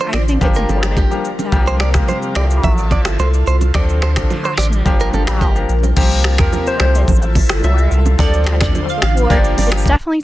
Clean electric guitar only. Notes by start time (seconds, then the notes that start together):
0.01 C5
0.14 D5
0.56 A#4
0.70 A4
0.97 G4
1.68 C5
1.81 D5
2.09 C5
2.36 D5
2.64 E5
2.92 D5
3.20 C5
3.47 C5
3.75 D5
4.03 C5
4.45 C5
4.59 D5
5.01 A#4
5.14 A4
5.42 G4